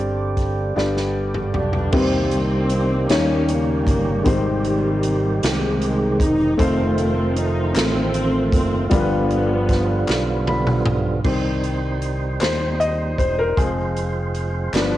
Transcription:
Already playing: fingered electric bass G1, upright piano G2 C4 D4 G4 D5, tonewheel organ D3 G3 C4 G4
0.37 kick, cross-stick, closed hi-hat
0.76 fingered electric bass G1, upright piano G2 B3 D4 G4 D5, tonewheel organ D3 G3 B3 G4, snare
0.97 snare
1.34 mid tom
1.54 fingered electric bass B1, string section D4, floor tom
1.73 floor tom
1.92 fingered electric bass C2, upright piano C3 A#3 C4 D#4 G4 B4, tonewheel organ D#3 G3 A#3 C4 G4, string section D#3 G3 C4, kick, crash
2.00 upright piano C5
2.31 string section D#3 G3 C4, closed hi-hat
2.69 closed hi-hat
3.09 fingered electric bass D#2, upright piano D#3 A#3 C#4 D#4 G4 C#5, tonewheel organ D#3 G3 A#3 C#4 G4, string section G3 A#3 C#4, snare, closed hi-hat
3.48 string section C#3 G3 A#3, closed hi-hat
3.87 fingered electric bass G1, kick, closed hi-hat
4.24 fingered electric bass G#1, upright piano G#2 D#3 C4 D#4 G4 C5, string section C3 D#3 G3, tonewheel organ D#3 C4 G4, kick, closed hi-hat
4.65 closed hi-hat
5.03 closed hi-hat
5.42 fingered electric bass C2, string section C3 D#3 G#3, snare, closed hi-hat
5.81 closed hi-hat
6.20 fingered electric bass E1, string section D#4, kick, closed hi-hat
6.57 fingered electric bass F1, tonewheel organ D#3 F3 A3 C4 E4, string section D#3 A3 C4, upright piano A3 C4 D#4 F4 C5, kick, closed hi-hat
6.64 tonewheel organ F4
6.98 string section C4, closed hi-hat
7.36 string section D#4, closed hi-hat
7.75 fingered electric bass A1, string section D#3 A3 C4, snare, clap, closed hi-hat
8.14 closed hi-hat
8.52 fingered electric bass F#1, string section C4, kick, closed hi-hat
8.90 fingered electric bass G1, upright piano G2 G3 B3 D4 F4 A#4, tonewheel organ D3 F3 G3 B3 E4, string section D3 F3, kick, closed hi-hat
8.94 string section B3, tonewheel organ F4
9.00 upright piano B4
9.31 closed hi-hat
9.69 kick, snare, closed hi-hat
10.08 fingered electric bass B1, snare, clap
10.47 upright piano B5, high tom
10.67 mid tom
10.86 fingered electric bass B1, mid tom
11.24 fingered electric bass C2, upright piano D#3 G3 C4, tonewheel organ G3 C4 D4 C5, kick, crash
11.31 tonewheel organ D#4
11.63 closed hi-hat
12.02 closed hi-hat
12.41 fingered electric bass D#2, upright piano C5, snare, clap, closed hi-hat
12.80 upright piano D#5, closed hi-hat
13.18 fingered electric bass E1, upright piano C5, kick, closed hi-hat
13.39 upright piano A#4
13.56 fingered electric bass F1, upright piano F3 G#3 C4 G#4, tonewheel organ G3 C4 F4 C5, kick, closed hi-hat
13.64 tonewheel organ G#3
13.97 closed hi-hat
14.35 closed hi-hat
14.73 fingered electric bass G1, upright piano F3 B3 D4, tonewheel organ G3 D4 F4 A#4, snare, clap, closed hi-hat
14.80 tonewheel organ B4

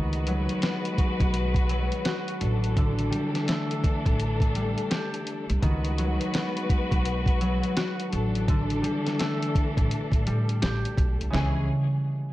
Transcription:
Already playing: upright bass C#2, harp D#3 A3 G4, string section G#3 F#4 B4
0.13 closed hi-hat
0.27 harp F#3, closed hi-hat
0.49 closed hi-hat
0.62 harp B3, snare, closed hi-hat
0.85 closed hi-hat
0.98 kick, closed hi-hat
1.20 upright bass B1, kick, closed hi-hat
1.34 closed hi-hat
1.54 kick, closed hi-hat
1.69 harp F#3, closed hi-hat
1.92 closed hi-hat
2.05 harp F#4, snare, closed hi-hat
2.28 closed hi-hat
2.41 upright bass A1, string section E3 D4 A4, closed hi-hat
2.64 closed hi-hat
2.77 harp D3, kick, closed hi-hat
2.99 closed hi-hat
3.10 harp G3, closed hi-hat
3.35 snare, closed hi-hat
3.48 harp A3, snare, closed hi-hat
3.71 closed hi-hat
3.84 kick, closed hi-hat
4.06 upright bass A1, kick, closed hi-hat
4.20 closed hi-hat
4.40 kick, closed hi-hat
4.55 harp G3, closed hi-hat
4.78 closed hi-hat
4.90 harp G4, snare, closed hi-hat
5.14 closed hi-hat
5.27 closed hi-hat
5.49 upright bass C2, closed hi-hat
5.62 upright bass C#2, harp D#3, string section G#3 F#4 B4, kick, closed hi-hat
5.85 closed hi-hat
5.98 harp F#3, closed hi-hat
6.21 closed hi-hat
6.34 harp B3, snare, closed hi-hat
6.57 closed hi-hat
6.69 kick, closed hi-hat
6.91 upright bass B1, kick, closed hi-hat
7.05 closed hi-hat
7.26 kick, closed hi-hat
7.41 harp F#3, closed hi-hat
7.63 closed hi-hat
7.77 harp F#4, snare, closed hi-hat
8.00 closed hi-hat
8.12 upright bass A1, string section E3 D4 A4, closed hi-hat
8.35 closed hi-hat
8.48 harp D3, kick, closed hi-hat
8.70 closed hi-hat
8.82 harp G3, closed hi-hat
9.07 snare, closed hi-hat
9.19 harp A3, snare, closed hi-hat
9.42 closed hi-hat
9.55 kick, closed hi-hat
9.77 upright bass A1, kick, closed hi-hat
9.91 closed hi-hat
10.12 upright bass A1, kick, closed hi-hat
10.27 upright bass A2, harp G3, closed hi-hat
10.49 closed hi-hat
10.62 upright bass A1, harp G4, snare, closed hi-hat
10.85 closed hi-hat
10.97 upright bass B1, kick, closed hi-hat
11.21 upright bass C2, closed hi-hat
11.30 upright bass C#2, harp C#3 E3, string section E3 C#4 G#4, floor tom
11.34 harp G#3 C#4, snare

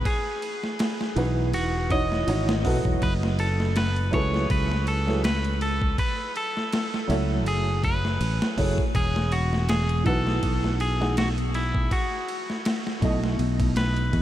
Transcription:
0.05 clean electric guitar G#4, kick, ride
0.42 ride
0.64 snare
0.79 snare, ride
1.01 snare
1.16 fingered electric bass B1, felt piano E3 D#4 F#4 B4, ride
1.53 fingered electric bass E1, clean electric guitar F#4, ride
1.90 felt piano E3 D#4 F#4 C#5, clean electric guitar D#5, kick, ride
2.12 snare
2.27 fingered electric bass G#1, felt piano E3 D#4 F#4 C#5, ride
2.49 snare
2.63 fingered electric bass B1, felt piano F#3 E4 F#4 A4 B4, kick, open hi-hat
2.85 fingered electric bass E1, kick
3.02 fingered electric bass F#1, clean electric guitar B4, kick, ride
3.23 snare
3.39 clean electric guitar A4, ride
3.60 snare
3.76 clean electric guitar B4, snare, ride
3.96 ride
4.11 fingered electric bass C#2, felt piano F#3 E4 G#4 A4, clean electric guitar C#5, kick, ride
4.15 felt piano B4
4.34 snare
4.50 fingered electric bass C#2, clean electric guitar B4, kick, ride
4.71 snare
4.87 clean electric guitar A4, ride
5.06 felt piano F#3 E4 G#4 A4 B4, snare
5.24 clean electric guitar B4, snare, ride
5.45 ride
5.61 clean electric guitar A4, ride
5.82 kick
5.98 clean electric guitar B4, kick, ride
6.36 clean electric guitar A4, ride
6.57 snare
6.73 snare, ride
6.94 snare
7.07 fingered electric bass C#2, felt piano F#3 A3 E4 F#4 C#5, ride
7.46 fingered electric bass F#1, clean electric guitar G#4, ride
7.84 clean electric guitar B4, kick, ride
8.05 snare
8.21 fingered electric bass A1, ride
8.42 snare
8.57 fingered electric bass F#1, felt piano F#3 E4 G#4 A4 C#5, kick, open hi-hat
8.78 kick
8.95 fingered electric bass E1, clean electric guitar G#4, kick, ride
9.16 snare
9.32 clean electric guitar F#4, ride
9.53 snare
9.69 clean electric guitar G#4, snare, ride
9.89 ride
10.04 fingered electric bass B1, felt piano E3 D#4 F#4 B4, clean electric guitar A4, kick, ride
10.27 snare
10.43 fingered electric bass B1, kick, ride
10.64 snare
10.80 clean electric guitar G#4, ride
11.00 felt piano E3 D#4 F#4 G#4, snare
11.17 clean electric guitar F#4, snare, ride
11.38 ride
11.54 clean electric guitar E4, ride
11.75 kick
11.91 clean electric guitar F#4, kick, ride
12.29 ride
12.50 snare
12.65 snare, ride
12.87 snare
13.01 fingered electric bass B1, felt piano B2 A3 E4 D#5, kick, ride
13.23 snare
13.39 fingered electric bass B1, ride
13.60 kick, ride
13.76 clean electric guitar B4, snare, ride
13.97 ride
14.13 fingered electric bass E2, kick, ride

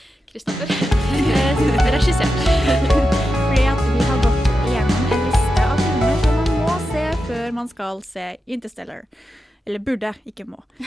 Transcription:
0.48 snare
0.70 snare
0.81 snare
0.91 picked electric bass F#1, clean electric guitar F#3 A3 C#4 F#4 G#4, transistor combo organ F#4 A4 C#5, kick, closed hi-hat
1.14 clean electric guitar F#4, closed hi-hat
1.24 picked electric bass A1, clean electric guitar A3 C#4 F#4
1.35 picked electric bass C#2, snare, closed hi-hat
1.56 picked electric bass B1, clean electric guitar F#3 A3 C#4 F#4 G#4, upright piano A4, closed hi-hat
1.78 picked electric bass C#2, clean electric guitar A4, upright piano F#5, kick, closed hi-hat
1.90 clean electric guitar A3 C#4 F#4
2.02 picked electric bass B1, clean electric guitar F#4, kick, closed hi-hat
2.23 snare, closed hi-hat
2.35 clean electric guitar A3 C#4 F#4
2.46 picked electric bass C#2, clean electric guitar C#3 E3 G#3 C#4 F#4 G#4, transistor combo organ E4 G#4 C#5, upright piano E5, kick, open hi-hat
2.67 picked electric bass C#2, clean electric guitar G#4, upright piano E5, closed hi-hat
2.90 clean electric guitar F#4, upright piano C#5, kick, closed hi-hat
3.00 picked electric bass C#2, clean electric guitar G#3 C#4 G#4
3.12 picked electric bass G#1, snare, closed hi-hat
3.34 picked electric bass A1, clean electric guitar C#3 E3 G#3 C#4 G#4, closed hi-hat
3.56 picked electric bass G#1, clean electric guitar A4, kick, closed hi-hat
3.67 clean electric guitar G#3 C#4 G#4
3.78 picked electric bass C#2, clean electric guitar G#4, closed hi-hat
4.00 picked electric bass B1, snare, closed hi-hat
4.12 clean electric guitar G#3 C#4 G#4
4.22 picked electric bass C#2, clean electric guitar G#4, kick, open hi-hat
4.45 picked electric bass B1, clean electric guitar F#3 B3 D4 F#4 G#4, transistor combo organ D4 F#4 B4, kick, closed hi-hat
4.67 clean electric guitar F#4, closed hi-hat
4.78 picked electric bass C#2, clean electric guitar B3 D4 F#4
4.89 picked electric bass F#1, snare, closed hi-hat
5.11 picked electric bass E1, clean electric guitar B2 F#3 B3 D4 F#4 G#4, upright piano B4, closed hi-hat
5.33 picked electric bass F#1, clean electric guitar A4, upright piano G#5, kick, closed hi-hat
5.46 clean electric guitar B3 D4 F#4
5.56 picked electric bass F#1, clean electric guitar F#4, upright piano F#5, kick, closed hi-hat
5.78 snare, closed hi-hat
5.90 clean electric guitar B3 D4 F#4
6.01 picked electric bass G#1, clean electric guitar F#4, upright piano E5, open hi-hat
6.23 picked electric bass A1, clean electric guitar A3 B3 E4 A4, transistor combo organ E4 A4 B4, kick, closed hi-hat
6.45 clean electric guitar G#4, kick, closed hi-hat
6.57 picked electric bass A1, clean electric guitar B3 E4 A4
6.67 picked electric bass E2, snare, closed hi-hat
6.90 picked electric bass B1, clean electric guitar A3 B3 E4 A4, closed hi-hat
7.12 picked electric bass E2, clean electric guitar B4, kick, snare
7.23 clean electric guitar B3 E4 A4, snare
7.34 picked electric bass D2, clean electric guitar A4, snare
7.45 snare
7.57 picked electric bass E2, snare
7.68 clean electric guitar B3 E4 A4, snare
7.78 picked electric bass D2, clean electric guitar A4, snare
7.90 snare

